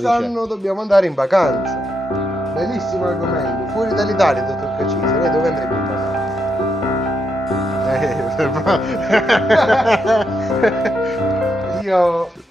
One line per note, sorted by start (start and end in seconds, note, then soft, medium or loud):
1.42 2.31 C2 medium
1.42 1.79 E5 medium
1.65 2.02 G5 medium
1.89 2.25 E5 medium
2.10 2.47 G2 soft
2.10 2.47 G4 soft
2.34 2.70 E5 soft
2.56 2.92 G5 soft
2.78 3.14 E5 soft
3.01 3.37 G2 soft
3.01 3.37 G4 soft
3.23 4.11 C2 medium
3.23 3.59 E5 medium
3.45 3.82 G5 soft
3.69 4.05 E5 medium
3.91 4.27 G2 soft
3.91 4.27 G4 medium
4.15 4.50 E5 medium
4.37 4.72 G5 medium
4.59 4.94 E5 medium
4.80 5.03 G2 soft
4.80 5.03 G4 soft
5.03 5.89 C2 medium
5.03 5.39 E5 medium
5.25 5.61 G5 medium
5.47 5.83 E5 medium
5.71 6.06 G2 medium
5.71 6.06 G4 medium
5.92 6.27 E5 medium
6.14 6.50 G5 medium
6.38 6.73 E5 medium
6.59 6.95 G2 soft
6.59 6.95 G4 soft
6.82 7.70 C2 medium
6.82 7.18 E5 medium
7.06 7.41 G5 medium
7.28 7.64 E5 medium
7.50 7.86 G2 soft
7.50 7.86 G4 medium
7.73 8.09 E5 medium
7.96 8.33 G5 soft
8.19 8.57 E5 soft
8.43 8.67 G2 soft
8.43 8.67 G4 soft
8.66 9.56 C2 medium
8.66 9.03 C5 soft
8.90 9.27 E5 medium
9.13 9.50 G4 soft
9.37 9.73 G2 soft
9.37 9.73 E5 soft
9.59 9.95 C5 medium
9.83 10.19 E5 soft
10.05 10.41 G4 soft
10.27 10.50 G2 soft
10.27 10.50 E5 soft
10.50 11.38 C2 medium
10.50 10.86 C5 medium
10.72 11.09 E5 medium
10.95 11.32 A#4 medium
11.18 11.55 G2 medium
11.18 11.54 E5 medium
11.41 11.77 C5 medium
11.64 11.82 E5 medium